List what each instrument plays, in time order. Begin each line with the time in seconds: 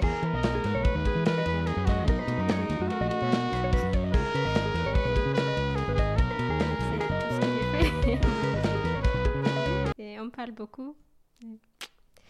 Already playing: clean electric guitar B3
0.02 fingered electric bass E2, clean electric guitar G#4, trumpet A#4, kick, crash
0.22 fingered electric bass E3, clean electric guitar B4, ride
0.33 fingered electric bass B1, clean electric guitar D#5
0.43 snare, ride
0.55 clean electric guitar G#4
0.64 fingered electric bass G#2, clean electric guitar B4, snare, ride
0.74 fingered electric bass B1, clean electric guitar C#5
0.83 trumpet B4, kick, ride
0.95 fingered electric bass D#2, clean electric guitar B4
1.05 clean electric guitar G#4, kick, ride
1.15 fingered electric bass E3
1.25 clean electric guitar A#4, trumpet B4, snare, ride
1.38 clean electric guitar D#5
1.45 fingered electric bass E2, clean electric guitar B4, ride
1.67 trumpet G#4, clean electric guitar A#4, snare, ride
1.76 fingered electric bass F#2, clean electric guitar B4
1.86 trumpet F#4, clean electric guitar D#5, kick, snare, ride
2.06 fingered electric bass B1, trumpet D#4, clean electric guitar A#4, kick, ride
2.19 clean electric guitar B4
2.27 fingered electric bass B2, ride
2.38 fingered electric bass F#2, clean electric guitar A#4
2.49 clean electric guitar C#5, snare, ride
2.61 clean electric guitar A#4
2.70 fingered electric bass D#2, snare, ride
2.80 fingered electric bass F#2, clean electric guitar F#4
2.89 trumpet F#4, clean electric guitar A#4, ride
3.01 fingered electric bass A#1, clean electric guitar D#5
3.09 trumpet F#4, ride
3.22 fingered electric bass B2, clean electric guitar C#5
3.32 clean electric guitar A#4, snare, ride
3.52 fingered electric bass B1, clean electric guitar B4, snare, ride
3.64 clean electric guitar C#5
3.73 clean electric guitar B4, kick, ride
3.83 fingered electric bass F#2
3.93 clean electric guitar C#5, kick, ride
4.04 clean electric guitar D#5
4.12 fingered electric bass C#2, clean electric guitar G#4, trumpet A#4, kick, crash
4.34 fingered electric bass C#3, clean electric guitar B4, ride
4.45 fingered electric bass G#1, clean electric guitar D#5
4.55 snare, ride
4.66 clean electric guitar G#4
4.74 fingered electric bass E2, clean electric guitar B4, snare, ride
4.84 fingered electric bass G#1, clean electric guitar C#5
4.94 trumpet B4, kick, ride
5.05 fingered electric bass B1, clean electric guitar B4
5.16 clean electric guitar G#4, kick, ride
5.26 fingered electric bass C#3
5.34 clean electric guitar A#4, trumpet B4, ride
5.38 snare
5.48 clean electric guitar D#5
5.57 fingered electric bass C#2, clean electric guitar B4, ride
5.75 trumpet G#4, clean electric guitar A#4, ride
5.87 fingered electric bass G#1, clean electric guitar B4
5.94 trumpet G#4, kick, ride
5.99 clean electric guitar D#5
6.16 fingered electric bass B1, trumpet A#4, clean electric guitar A#4, kick, ride
6.30 clean electric guitar B4
6.39 fingered electric bass B2, ride
6.48 fingered electric bass D#2, clean electric guitar G#4
6.59 clean electric guitar B4, snare, ride
6.71 clean electric guitar G#4
6.79 fingered electric bass B1, snare, ride
6.89 fingered electric bass D#2, clean electric guitar E4
6.99 clean electric guitar G#4, trumpet A#4, snare, ride
7.09 fingered electric bass F#1, clean electric guitar D#5
7.20 ride
7.30 fingered electric bass B2, clean electric guitar C#5
7.39 clean electric guitar A#4, trumpet B4, snare, ride
7.61 fingered electric bass B1, clean electric guitar B4, ride
7.74 clean electric guitar C#5
7.82 fingered electric bass D#2, clean electric guitar B4, kick, snare, ride
8.02 fingered electric bass C#2, clean electric guitar C#5, kick, ride
8.14 clean electric guitar D#5
8.22 fingered electric bass C#2, clean electric guitar G#4, trumpet A#4, kick, crash
8.42 fingered electric bass C#3, clean electric guitar B4, ride
8.53 fingered electric bass G#1, trumpet B4, clean electric guitar D#5
8.63 trumpet A#4, snare, ride
8.75 clean electric guitar G#4
8.84 fingered electric bass E2, clean electric guitar B4, snare, ride
8.94 fingered electric bass G#1, clean electric guitar C#5
9.02 trumpet B4, kick, snare, ride
9.14 fingered electric bass B1, clean electric guitar B4
9.25 clean electric guitar G#4, kick, ride
9.34 fingered electric bass C#3
9.43 trumpet B4, clean electric guitar B4, snare, ride
9.57 clean electric guitar E5
9.66 fingered electric bass C#2, clean electric guitar C#5, ride
9.85 trumpet G#4, clean electric guitar A#4, snare, ride